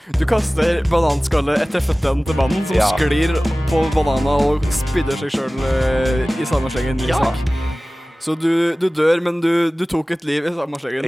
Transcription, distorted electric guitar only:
2.27 2.39 C3 medium
2.40 2.50 A#2 medium
2.51 2.73 D#3 medium
2.74 2.86 A#2 medium
2.87 2.96 D#3 medium
2.98 3.44 F3 medium
3.45 3.68 D#3 medium
3.69 3.92 G3 medium
3.92 4.39 G2 loud
4.63 4.75 F2 medium
4.76 5.10 C3 medium
5.10 5.17 G2 loud
5.58 6.04 F2 medium
6.05 6.17 G2 medium
6.18 6.28 F2 medium
6.29 6.51 A#2 medium
6.52 6.64 F2 medium
6.66 6.74 A#2 medium
6.76 6.88 C3 medium
7.00 7.06 C3 medium
7.13 7.18 C3 loud
7.23 7.35 D3 medium
7.37 7.42 C3 medium
7.47 7.69 C3 medium

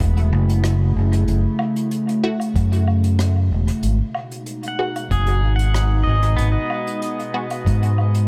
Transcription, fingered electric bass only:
0.00 0.32 E1 medium
0.32 0.93 F#1 medium
0.96 1.24 F#1 loud
1.28 1.43 F#1 loud
2.56 3.49 F#2 loud
3.51 3.66 E1 medium
3.83 3.98 G#1 loud
5.11 5.43 F#1 medium
5.43 6.04 G#1 medium
6.07 6.35 G#1 loud
6.39 6.53 G#1 loud
7.67 8.27 G#2 loud

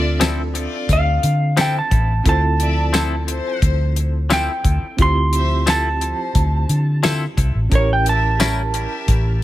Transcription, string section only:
0.00 0.21 F4 medium
0.00 0.21 D5 loud
0.00 0.20 E5 medium
0.55 1.23 F4 medium
0.55 1.23 D5 medium
2.25 2.42 E4 medium
2.25 2.43 F4 medium
2.25 2.43 C5 medium
2.60 2.94 F3 medium
2.60 2.94 D5 medium
2.60 2.94 E5 medium
3.28 3.96 F3 medium
3.28 3.97 C5 loud
4.98 5.16 E4 medium
4.98 5.16 F4 medium
4.98 5.16 C5 medium
5.32 5.66 F3 medium
5.32 5.67 C5 medium
5.32 5.66 E5 medium
6.01 6.69 F3 medium
6.01 6.70 C5 medium
7.70 7.89 G4 medium
7.70 7.89 A#4 medium
7.70 7.90 C#5 medium
8.04 8.39 G4 medium
8.04 8.40 A#4 medium
8.04 8.40 E5 medium
8.73 9.42 G4 medium
8.73 9.42 A#4 medium
8.73 9.42 E5 medium

